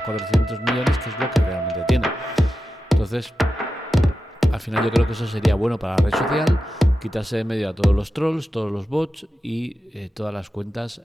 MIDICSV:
0, 0, Header, 1, 3, 480
1, 0, Start_track
1, 0, Tempo, 681818
1, 957, Time_signature, 4, 2, 24, 8
1, 7372, End_track
2, 0, Start_track
2, 0, Title_t, "Synth texture"
2, 0, Program_c, 0, 99
2, 0, Note_on_c, 0, 76, 80
2, 968, Note_off_c, 0, 76, 0
2, 7372, End_track
3, 0, Start_track
3, 0, Title_t, "Drums"
3, 131, Note_on_c, 9, 42, 72
3, 202, Note_off_c, 9, 42, 0
3, 237, Note_on_c, 9, 36, 109
3, 307, Note_off_c, 9, 36, 0
3, 477, Note_on_c, 9, 39, 105
3, 477, Note_on_c, 9, 42, 83
3, 548, Note_off_c, 9, 39, 0
3, 548, Note_off_c, 9, 42, 0
3, 611, Note_on_c, 9, 36, 96
3, 612, Note_on_c, 9, 39, 56
3, 612, Note_on_c, 9, 42, 46
3, 682, Note_off_c, 9, 36, 0
3, 682, Note_off_c, 9, 39, 0
3, 682, Note_off_c, 9, 42, 0
3, 851, Note_on_c, 9, 39, 57
3, 922, Note_off_c, 9, 39, 0
3, 957, Note_on_c, 9, 36, 106
3, 957, Note_on_c, 9, 42, 47
3, 1027, Note_off_c, 9, 36, 0
3, 1027, Note_off_c, 9, 42, 0
3, 1197, Note_on_c, 9, 42, 76
3, 1267, Note_off_c, 9, 42, 0
3, 1331, Note_on_c, 9, 36, 92
3, 1402, Note_off_c, 9, 36, 0
3, 1437, Note_on_c, 9, 39, 104
3, 1437, Note_on_c, 9, 42, 81
3, 1507, Note_off_c, 9, 39, 0
3, 1507, Note_off_c, 9, 42, 0
3, 1677, Note_on_c, 9, 36, 105
3, 1747, Note_off_c, 9, 36, 0
3, 2051, Note_on_c, 9, 36, 88
3, 2051, Note_on_c, 9, 42, 72
3, 2122, Note_off_c, 9, 36, 0
3, 2122, Note_off_c, 9, 42, 0
3, 2291, Note_on_c, 9, 42, 85
3, 2361, Note_off_c, 9, 42, 0
3, 2397, Note_on_c, 9, 36, 105
3, 2397, Note_on_c, 9, 39, 107
3, 2467, Note_off_c, 9, 36, 0
3, 2467, Note_off_c, 9, 39, 0
3, 2531, Note_on_c, 9, 39, 53
3, 2531, Note_on_c, 9, 42, 48
3, 2601, Note_off_c, 9, 39, 0
3, 2601, Note_off_c, 9, 42, 0
3, 2771, Note_on_c, 9, 36, 87
3, 2797, Note_off_c, 9, 36, 0
3, 2797, Note_on_c, 9, 36, 71
3, 2841, Note_off_c, 9, 36, 0
3, 2841, Note_on_c, 9, 36, 56
3, 2877, Note_on_c, 9, 42, 48
3, 2912, Note_off_c, 9, 36, 0
3, 2947, Note_off_c, 9, 42, 0
3, 3117, Note_on_c, 9, 36, 105
3, 3117, Note_on_c, 9, 42, 77
3, 3187, Note_off_c, 9, 36, 0
3, 3187, Note_off_c, 9, 42, 0
3, 3356, Note_on_c, 9, 39, 104
3, 3356, Note_on_c, 9, 42, 88
3, 3427, Note_off_c, 9, 39, 0
3, 3427, Note_off_c, 9, 42, 0
3, 3491, Note_on_c, 9, 36, 91
3, 3561, Note_off_c, 9, 36, 0
3, 3731, Note_on_c, 9, 42, 50
3, 3802, Note_off_c, 9, 42, 0
3, 3837, Note_on_c, 9, 36, 109
3, 3907, Note_off_c, 9, 36, 0
3, 3971, Note_on_c, 9, 42, 75
3, 4041, Note_off_c, 9, 42, 0
3, 4211, Note_on_c, 9, 36, 94
3, 4211, Note_on_c, 9, 42, 87
3, 4281, Note_off_c, 9, 36, 0
3, 4282, Note_off_c, 9, 42, 0
3, 4317, Note_on_c, 9, 39, 100
3, 4339, Note_off_c, 9, 39, 0
3, 4339, Note_on_c, 9, 39, 82
3, 4361, Note_off_c, 9, 39, 0
3, 4361, Note_on_c, 9, 39, 65
3, 4384, Note_off_c, 9, 39, 0
3, 4384, Note_on_c, 9, 39, 56
3, 4396, Note_off_c, 9, 39, 0
3, 4396, Note_on_c, 9, 39, 46
3, 4428, Note_off_c, 9, 39, 0
3, 4428, Note_on_c, 9, 39, 38
3, 4451, Note_off_c, 9, 39, 0
3, 4451, Note_on_c, 9, 39, 55
3, 4451, Note_on_c, 9, 42, 50
3, 4521, Note_off_c, 9, 39, 0
3, 4521, Note_off_c, 9, 42, 0
3, 4556, Note_on_c, 9, 36, 103
3, 4627, Note_off_c, 9, 36, 0
3, 4796, Note_on_c, 9, 36, 103
3, 4867, Note_off_c, 9, 36, 0
3, 5517, Note_on_c, 9, 36, 104
3, 5587, Note_off_c, 9, 36, 0
3, 7372, End_track
0, 0, End_of_file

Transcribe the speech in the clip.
400 millones, que es lo que realmente tiene. Entonces, al final yo creo que eso sería bueno para la red social, quitarse de medio a todos los trolls, todos los bots y eh, todas las cuentas